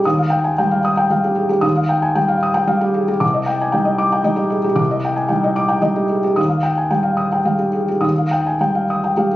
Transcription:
0.05 0.57 D#2 medium
0.05 0.26 D#6 medium
0.18 0.40 F5 soft
0.30 0.52 G5 medium
0.44 0.58 G#5 soft
0.58 1.07 G3 soft
0.58 0.80 G5 medium
0.71 0.93 F5 medium
0.85 1.06 D#6 medium
0.97 1.19 G5 medium
1.10 1.59 G3 soft
1.10 1.32 F5 medium
1.24 1.45 G4 medium
1.36 1.50 G#4 soft
1.49 1.71 G4 medium
1.61 2.14 D#2 medium
1.61 1.83 D#6 medium
1.77 1.98 F5 medium
1.89 2.10 G5 medium
2.02 2.16 G#5 medium
2.15 2.65 G3 medium
2.15 2.37 G5 medium
2.28 2.50 F5 medium
2.43 2.64 D#6 medium
2.54 2.76 G5 medium
2.67 3.17 G3 medium
2.67 2.90 F5 medium
2.81 3.03 G4 medium
2.94 3.08 G#4 medium
3.08 3.22 G4 medium
3.20 3.72 C2 medium
3.20 3.42 D6 medium
3.34 3.55 D#5 medium
3.46 3.68 G5 medium
3.61 3.74 G#5 medium
3.72 4.22 G3 medium
3.72 4.21 D#4 medium
3.72 3.94 G5 medium
3.85 4.07 D#5 medium
3.98 4.20 D6 medium
4.12 4.34 G5 medium
4.24 4.74 G3 medium
4.24 4.74 D#4 medium
4.24 4.46 D#5 medium
4.36 4.59 G4 medium
4.50 4.64 G#4 soft
4.64 4.86 G4 medium
4.75 5.28 C2 medium
4.75 4.98 D6 medium
4.91 5.12 D#5 medium
5.05 5.26 G5 medium
5.16 5.30 G#5 medium
5.29 5.79 G3 soft
5.29 5.79 D#4 soft
5.29 5.51 G5 medium
5.44 5.65 D#5 medium
5.56 5.78 D6 medium
5.69 5.91 G5 medium
5.82 6.32 G3 soft
5.82 6.33 D#4 soft
5.82 6.05 D#5 medium
5.96 6.18 G4 medium
6.09 6.24 G#4 soft
6.24 6.38 G4 medium
6.36 6.89 D#2 medium
6.36 6.58 D#6 medium
6.49 6.71 F5 soft
6.63 6.85 G5 medium
6.78 6.91 G#5 soft
6.91 7.42 G3 soft
6.91 7.13 G5 soft
7.03 7.26 F5 soft
7.17 7.40 D#6 soft
7.32 7.55 G5 soft
7.45 7.99 G3 soft
7.45 7.69 F5 soft
7.58 7.82 G4 soft
7.73 7.88 G#4 soft
7.89 8.12 G4 soft
8.00 8.57 D#2 soft
8.00 8.25 D#6 soft
8.18 8.41 F5 soft
8.31 8.55 G5 soft
8.46 8.61 G#5 soft
8.60 9.13 G3 soft
8.60 8.84 G5 soft
8.75 8.98 F5 soft
8.90 9.12 D#6 soft
9.04 9.27 G5 soft
9.17 9.35 G3 soft
9.17 9.31 G4 medium
9.17 9.35 F5 soft

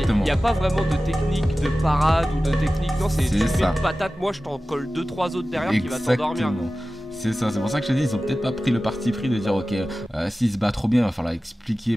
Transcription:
0.00 3.83 D#1 medium
0.00 3.84 D#3 medium
0.00 5.27 C#4 medium
0.00 0.16 F4 medium
0.00 3.84 F#4 medium
0.00 5.12 G#4 medium
0.00 kick medium
0.00 closed hi-hat soft
0.05 5.02 D#4 medium
0.26 closed hi-hat medium
0.34 kick loud
0.48 closed hi-hat soft
0.48 low woodblock medium
0.56 0.65 C#5 medium
0.69 0.75 C#5 medium
0.69 closed hi-hat medium
0.78 cross-stick loud
0.91 kick medium
0.91 closed hi-hat soft
0.91 low woodblock soft
0.99 1.08 A#4 medium
1.13 1.19 A#4 medium
1.13 closed hi-hat medium
1.13 low woodblock medium
1.21 1.45 G#4 medium
1.35 closed hi-hat soft
1.43 kick loud
1.57 1.87 A#4 medium
1.57 closed hi-hat medium
1.65 cross-stick loud
1.80 closed hi-hat soft
2.01 closed hi-hat medium
2.09 kick loud
2.23 closed hi-hat soft
2.23 low woodblock medium
2.45 2.68 C#5 medium
2.45 closed hi-hat medium
2.53 cross-stick loud
2.66 kick medium
2.66 closed hi-hat soft
2.66 low woodblock medium
2.89 closed hi-hat medium
2.89 low woodblock medium
3.11 closed hi-hat soft
3.19 kick loud
3.33 closed hi-hat medium
3.41 3.85 D#5 medium
3.41 cross-stick loud
3.54 kick loud
3.54 cross-stick soft
3.54 closed hi-hat soft
3.63 cross-stick medium
3.76 cross-stick medium
3.76 closed hi-hat medium
3.85 7.35 C#3 medium
3.85 10.06 B3 medium
4.05 8.45 B3 medium
4.05 7.35 F4 medium
4.12 8.77 D#5 medium
7.35 10.06 G#3 medium
7.40 10.06 F#4 medium
7.45 10.06 G#4 medium
7.45 10.06 A#4 medium
7.56 7.65 C#5 medium
7.70 7.76 C#5 medium
8.00 8.09 A#4 medium
8.15 8.20 A#4 medium
8.23 8.46 G#4 medium
8.58 8.88 A#4 medium
9.45 9.68 C#5 medium

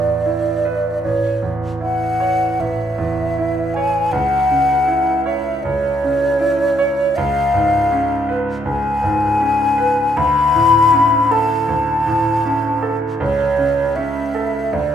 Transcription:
0.00 1.00 A1 soft
0.00 1.06 E2 soft
0.00 0.26 E4 soft
0.00 0.65 B4 soft
0.00 1.02 D5 medium
0.26 0.88 E4 soft
0.65 1.04 B4 soft
1.03 2.55 A1 soft
1.03 1.52 C#5 medium
1.42 2.04 E2 soft
1.81 2.43 E4 soft
1.81 2.62 F#5 medium
2.20 2.83 C#5 soft
2.59 4.09 A1 soft
2.59 3.76 E5 medium
2.98 3.60 E2 soft
3.38 3.98 E4 soft
3.74 4.13 C#5 soft
3.74 4.13 G#5 medium
4.12 5.61 C#2 soft
4.12 5.25 F#5 medium
4.50 5.11 C#3 soft
4.87 5.49 E4 soft
5.25 5.87 C#5 soft
5.25 5.64 E5 medium
5.63 7.13 C#2 soft
5.63 7.17 C#5 medium
6.03 6.64 C#3 soft
6.39 7.01 E4 soft
6.79 7.17 C#5 soft
7.16 8.62 C#2 soft
7.16 8.39 F5 medium
7.54 8.14 G#2 soft
7.92 8.51 C#4 soft
8.29 8.89 B4 soft
8.65 10.12 C#2 soft
8.65 10.19 G#5 medium
9.04 9.64 G#2 soft
9.40 10.01 C#4 soft
9.78 10.16 B4 soft
10.17 11.65 D2 soft
10.17 11.33 B5 medium
10.55 11.16 A2 soft
10.92 11.53 C#4 soft
11.31 11.92 A4 soft
11.31 12.98 A5 medium
11.69 13.16 D2 soft
12.07 12.68 A2 soft
12.45 13.06 C#4 soft
12.82 13.20 A4 soft
13.20 14.70 C#2 soft
13.20 13.97 C#5 medium
13.57 14.19 C#3 soft
13.96 14.58 C#4 soft
13.96 14.75 E5 medium
14.35 14.74 A4 soft
14.73 14.94 D2 soft
14.73 14.94 D5 medium

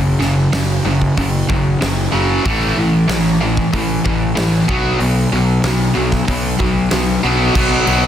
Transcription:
0.00 0.14 F#1 medium
0.00 0.18 F#2 medium
0.00 0.18 C#3 medium
0.20 0.46 F#1 medium
0.20 0.49 F#2 medium
0.20 0.50 C#3 medium
0.20 snare soft
0.53 0.78 F#1 medium
0.53 0.82 F#2 medium
0.53 0.82 C#3 medium
0.53 snare loud
0.53 open hi-hat medium
0.85 1.10 F#1 medium
0.85 1.14 F#2 medium
0.85 1.14 C#3 medium
1.02 kick medium
1.17 1.42 F#1 loud
1.17 1.46 F#2 medium
1.17 1.46 C#3 medium
1.17 kick loud
1.17 open hi-hat medium
1.49 1.74 F#1 medium
1.49 1.78 F#2 medium
1.49 1.78 C#3 medium
1.49 kick loud
1.81 2.07 F#1 medium
1.81 2.10 F#2 medium
1.81 2.10 C#3 medium
1.81 snare loud
1.81 open hi-hat medium
2.12 2.38 F#1 medium
2.12 2.43 F#2 medium
2.12 2.43 C#3 loud
2.12 2.43 F#3 loud
2.44 2.71 A1 medium
2.44 2.75 A2 loud
2.44 2.75 E3 loud
2.44 2.75 A3 loud
2.44 kick loud
2.44 open hi-hat medium
2.77 3.02 A1 medium
2.77 3.06 A2 medium
2.77 3.07 E3 medium
3.08 3.59 A1 medium
3.08 3.37 A2 medium
3.08 3.38 E3 medium
3.08 snare loud
3.08 open hi-hat medium
3.41 3.70 A2 medium
3.41 3.70 E3 medium
3.57 kick medium
3.73 3.98 A1 loud
3.73 4.02 A2 medium
3.73 4.02 E3 medium
3.73 kick loud
3.73 open hi-hat medium
4.04 4.30 A1 medium
4.04 4.33 A2 medium
4.04 4.34 E3 medium
4.04 kick medium
4.35 4.62 A1 medium
4.35 4.65 A2 medium
4.35 4.65 E3 medium
4.35 snare loud
4.35 open hi-hat medium
4.68 4.94 B1 medium
4.68 4.98 B2 medium
4.68 4.98 F#3 medium
4.68 4.99 B3 loud
4.68 kick loud
4.99 5.25 B1 medium
4.99 5.29 B2 medium
4.99 5.29 F#3 medium
4.99 open hi-hat medium
5.32 5.58 B1 medium
5.32 5.61 B2 medium
5.32 5.61 F#3 medium
5.64 5.89 B1 loud
5.64 5.93 B2 medium
5.64 5.93 F#3 medium
5.64 snare loud
5.64 open hi-hat medium
5.95 6.21 B1 medium
5.95 6.24 B2 medium
5.95 6.24 F#3 medium
6.12 kick medium
6.12 snare soft
6.28 6.53 B1 medium
6.28 6.57 B2 medium
6.28 6.57 F#3 medium
6.28 kick medium
6.28 open hi-hat medium
6.59 6.85 B1 medium
6.59 6.88 B2 medium
6.59 6.89 F#3 medium
6.59 kick medium
6.91 7.17 B1 medium
6.91 7.20 B2 medium
6.91 7.20 F#3 medium
6.91 snare loud
6.91 open hi-hat medium
7.23 7.49 B1 medium
7.23 7.53 B2 medium
7.23 7.54 F#3 medium
7.23 7.54 B3 medium
7.55 7.76 B1 medium
7.55 7.85 B2 loud
7.55 7.86 F#3 loud
7.55 7.87 B3 loud
7.55 kick loud
7.55 crash loud
7.86 8.07 B1 medium
7.86 8.07 B2 medium
7.86 8.07 F#3 medium
7.86 8.07 B3 loud
7.86 ride medium

